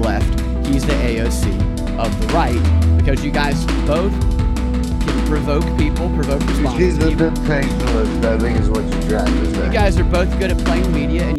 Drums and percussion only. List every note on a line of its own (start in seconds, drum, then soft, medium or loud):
0.03 snare medium
0.03 closed hi-hat medium
0.21 kick loud
0.21 snare medium
0.38 snare medium
0.38 closed hi-hat medium
0.65 snare medium
0.65 open hi-hat medium
0.73 closed hi-hat medium
0.82 snare medium
0.82 open hi-hat medium
0.91 snare loud
1.04 snare soft
1.08 open hi-hat soft
1.17 closed hi-hat soft
1.25 snare medium
1.43 kick loud
1.43 snare medium
1.43 closed hi-hat medium
1.52 open hi-hat soft
1.60 kick loud
1.60 snare medium
1.77 closed hi-hat medium
1.87 snare medium
2.04 snare medium
2.04 open hi-hat medium
2.12 kick medium
2.12 closed hi-hat medium
2.22 snare soft
2.22 open hi-hat medium
2.30 snare loud
2.47 snare medium
2.47 closed hi-hat soft
2.50 closed hi-hat soft
2.53 snare soft
2.53 closed hi-hat medium
2.65 snare medium
2.82 snare soft
2.82 closed hi-hat medium
2.99 kick loud
3.17 snare soft
3.17 closed hi-hat medium
3.34 snare medium
3.44 open hi-hat medium
3.52 snare medium
3.52 closed hi-hat medium
3.61 open hi-hat medium
3.69 snare loud
3.79 snare soft
3.87 open hi-hat soft
3.91 closed hi-hat soft
3.96 snare medium
4.13 snare soft
4.21 kick loud
4.21 closed hi-hat medium
4.31 open hi-hat soft
4.39 kick loud
4.39 snare medium
4.56 snare medium
4.56 closed hi-hat medium
4.74 snare medium
4.84 closed hi-hat medium
4.84 open hi-hat medium
4.92 kick medium
5.01 snare soft
5.01 open hi-hat medium
5.09 snare loud
5.18 snare medium
5.26 closed hi-hat medium
5.36 snare soft
5.36 closed hi-hat soft
5.61 snare medium
5.61 closed hi-hat medium
5.79 kick loud
5.79 snare medium
5.96 snare medium
5.96 closed hi-hat medium
6.23 snare medium
6.23 open hi-hat medium
6.31 closed hi-hat medium
6.41 snare medium
6.41 open hi-hat medium
6.49 snare loud
6.58 snare medium
6.66 open hi-hat soft
6.76 closed hi-hat soft
6.83 snare medium
7.01 kick loud
7.01 snare medium
7.01 closed hi-hat medium
7.10 open hi-hat soft
7.18 snare medium
7.36 closed hi-hat medium
7.45 snare medium
7.62 snare medium
7.62 open hi-hat medium
7.70 closed hi-hat medium
7.80 snare medium
7.80 open hi-hat medium
7.88 snare loud
8.05 snare medium
8.05 open hi-hat soft
8.10 snare soft
8.15 closed hi-hat soft
8.23 snare medium
8.40 snare soft
8.40 closed hi-hat medium
8.43 snare soft
8.46 snare soft
8.49 snare soft
8.52 snare soft
8.55 kick loud
8.55 snare soft
8.75 snare medium
8.75 closed hi-hat medium
8.92 snare medium
9.02 open hi-hat medium
9.10 snare medium
9.10 closed hi-hat medium
9.19 open hi-hat medium
9.27 snare loud
9.37 snare medium
9.45 open hi-hat soft
9.54 snare medium
9.54 closed hi-hat soft
9.71 snare medium
9.79 kick loud
9.79 closed hi-hat medium
9.89 open hi-hat soft
9.97 kick loud
9.97 snare medium
10.14 snare medium
10.14 closed hi-hat medium
10.32 snare medium
10.41 open hi-hat medium
10.49 kick medium
10.49 closed hi-hat medium
10.59 snare medium
10.59 open hi-hat medium
10.67 snare loud
10.76 snare medium
10.84 closed hi-hat medium
10.94 snare soft
10.94 snare medium
10.94 closed hi-hat soft
11.19 snare medium
11.19 closed hi-hat medium